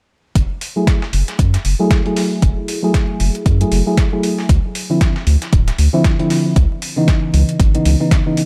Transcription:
0.35 0.45 F#1 medium
0.35 kick loud
0.35 closed hi-hat medium
0.61 closed hi-hat medium
0.61 open hi-hat loud
0.76 1.01 F#3 medium
0.76 1.02 A3 medium
0.76 1.02 E4 medium
0.76 1.02 G#4 medium
0.87 kick loud
0.87 snare loud
0.87 closed hi-hat medium
1.02 snare soft
1.13 1.23 F#1 loud
1.13 closed hi-hat medium
1.13 open hi-hat medium
1.28 snare soft
1.28 closed hi-hat medium
1.39 1.57 F#2 medium
1.39 kick loud
1.39 closed hi-hat medium
1.54 snare medium
1.54 closed hi-hat medium
1.65 1.75 F#1 medium
1.65 closed hi-hat medium
1.65 open hi-hat loud
1.79 2.01 F#3 medium
1.79 2.01 A3 medium
1.79 2.01 E4 medium
1.79 2.01 G#4 loud
1.91 kick loud
1.91 snare loud
1.91 closed hi-hat medium
2.05 2.79 F#3 medium
2.05 2.80 A3 medium
2.05 2.80 E4 medium
2.05 2.80 G#4 medium
2.05 closed hi-hat soft
2.17 snare soft
2.17 open hi-hat medium
2.42 2.52 F#1 medium
2.42 kick loud
2.42 closed hi-hat medium
2.68 closed hi-hat medium
2.68 open hi-hat loud
2.83 3.57 F#3 medium
2.83 3.57 A3 medium
2.83 3.57 E4 medium
2.83 3.58 G#4 medium
2.94 kick loud
2.94 snare loud
2.94 closed hi-hat medium
3.20 3.30 F#1 loud
3.20 closed hi-hat medium
3.20 open hi-hat medium
3.35 closed hi-hat soft
3.46 3.64 F#2 loud
3.46 kick loud
3.46 closed hi-hat medium
3.60 3.83 F#3 medium
3.60 3.83 A3 medium
3.60 3.83 E4 medium
3.60 3.83 G#4 medium
3.60 closed hi-hat soft
3.72 3.82 F#1 medium
3.72 closed hi-hat medium
3.72 open hi-hat loud
3.86 4.09 F#3 medium
3.86 4.09 A3 medium
3.86 4.09 E4 medium
3.86 4.09 G#4 medium
3.97 kick loud
3.97 snare loud
3.97 closed hi-hat medium
4.12 4.48 F#3 medium
4.12 4.48 A3 medium
4.12 4.48 E4 medium
4.12 4.48 G#4 medium
4.23 closed hi-hat medium
4.23 open hi-hat medium
4.38 snare soft
4.49 4.59 D2 loud
4.49 kick loud
4.49 closed hi-hat medium
4.75 closed hi-hat medium
4.75 open hi-hat loud
4.90 5.15 D3 medium
4.90 5.15 F3 medium
4.90 5.15 C4 medium
4.90 5.16 E4 medium
5.01 kick loud
5.01 snare loud
5.01 closed hi-hat medium
5.16 snare medium
5.27 5.37 D2 medium
5.27 closed hi-hat medium
5.27 open hi-hat medium
5.42 snare soft
5.42 closed hi-hat soft
5.53 5.71 D1 loud
5.53 kick loud
5.53 closed hi-hat medium
5.68 snare medium
5.68 closed hi-hat soft
5.79 5.88 D2 medium
5.79 closed hi-hat medium
5.79 open hi-hat loud
5.93 6.15 D3 medium
5.93 6.15 F3 medium
5.93 6.15 C4 medium
5.93 6.15 E4 loud
6.04 kick loud
6.04 snare loud
6.04 closed hi-hat medium
6.19 6.55 D3 medium
6.19 6.55 F3 medium
6.19 6.55 C4 medium
6.19 6.55 E4 loud
6.19 closed hi-hat soft
6.30 snare soft
6.30 open hi-hat medium
6.56 6.66 C#2 loud
6.56 kick loud
6.56 closed hi-hat medium
6.82 closed hi-hat medium
6.82 open hi-hat loud
6.96 7.71 C#3 medium
6.96 7.71 E3 medium
6.96 7.71 B3 medium
6.96 7.71 D#4 medium
7.08 kick loud
7.08 snare loud
7.08 closed hi-hat medium
7.34 7.44 C#2 loud
7.34 closed hi-hat medium
7.34 open hi-hat medium
7.49 closed hi-hat soft
7.60 7.78 G#1 loud
7.60 kick loud
7.60 closed hi-hat medium
7.74 7.97 C#3 medium
7.74 7.97 E3 medium
7.74 7.97 B3 medium
7.74 7.97 D#4 medium
7.74 closed hi-hat soft
7.85 7.95 C#2 loud
7.85 closed hi-hat medium
7.85 open hi-hat loud
8.00 8.23 C#3 medium
8.00 8.23 E3 medium
8.00 8.23 B3 medium
8.00 8.23 D#4 medium
8.11 kick loud
8.11 snare loud
8.11 closed hi-hat medium
8.26 8.45 C#3 medium
8.26 8.45 E3 medium
8.26 8.45 B3 medium
8.26 8.45 D#4 medium
8.37 closed hi-hat medium
8.37 open hi-hat medium

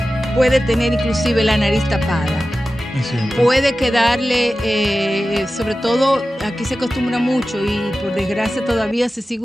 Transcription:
0.00 0.40 B1 medium
0.00 0.23 G#3 medium
0.00 0.49 C#4 medium
0.00 1.50 G#4 medium
0.00 0.54 E5 loud
0.23 0.99 G#3 medium
0.23 cajon slap loud
0.48 0.70 B1 medium
0.48 1.25 C#4 medium
0.48 cajon bass loud
0.53 0.78 C#5 medium
0.74 1.07 C#2 loud
0.74 1.30 D#5 loud
0.74 cajon bass loud
0.99 1.75 G#3 medium
0.99 cajon slap soft
1.12 1.45 D#2 medium
1.25 2.01 C#4 medium
1.25 2.29 C#5 medium
1.25 cajon slap loud
1.50 1.73 C#2 medium
1.50 2.79 G#4 medium
1.50 cajon bass medium
1.75 1.98 C#2 loud
1.75 2.26 G#3 medium
1.75 cajon slap medium
2.01 2.45 E2 medium
2.01 2.52 C#4 medium
2.01 cajon slap medium
2.26 3.81 G#3 medium
2.26 cajon slap medium
2.40 cajon slap medium
2.52 2.75 B1 medium
2.52 3.04 C#4 medium
2.52 cajon slap loud
2.66 cajon slap medium
2.79 4.85 E3 medium
2.79 3.29 G#4 medium
2.79 cajon bass medium
3.04 3.18 B3 medium
3.04 cajon slap soft
3.18 3.55 C#4 soft
3.30 4.06 G#4 medium
3.30 3.84 B4 medium
3.30 cajon slap medium
3.56 4.59 C#4 soft
3.56 cajon bass medium
3.82 4.33 G#3 medium
3.82 4.34 C#5 medium
3.82 cajon bass medium
3.82 cajon slap soft
4.07 4.90 G#4 medium
4.07 cajon bass medium
4.34 4.90 G#3 medium
4.34 4.87 C#5 medium
4.34 cajon slap loud
4.59 4.85 C#4 medium
4.59 cajon bass medium
4.85 5.86 E3 medium
4.85 5.36 C#4 medium
4.85 5.36 E5 loud
4.85 cajon bass medium
5.11 5.62 B3 medium
5.11 cajon slap soft
5.36 6.13 C#4 medium
5.36 5.88 E5 medium
5.36 cajon slap loud
5.62 6.65 B3 soft
5.62 cajon bass medium
5.87 6.38 E3 medium
5.87 6.39 C#5 medium
5.87 cajon slap medium
6.13 7.16 C#4 medium
6.13 cajon slap soft
6.37 6.90 E3 medium
6.37 6.77 B4 medium
6.37 cajon slap loud
6.65 7.19 B3 medium
6.65 cajon bass medium
6.91 8.91 D#3 medium
6.91 7.43 F#4 medium
6.91 cajon bass medium
7.16 7.67 C#4 medium
7.16 cajon slap soft
7.42 8.18 F#4 medium
7.42 7.97 B4 medium
7.42 cajon slap loud
7.67 8.69 C#4 soft
7.67 cajon bass medium
7.93 8.44 B3 medium
7.93 8.45 C#5 medium
7.93 cajon bass medium
7.93 cajon slap medium
8.19 8.91 F#4 medium
8.19 cajon bass medium
8.45 8.91 B3 medium
8.45 8.91 C#5 medium
8.45 cajon slap loud
8.69 8.91 C#4 medium
8.69 cajon bass medium

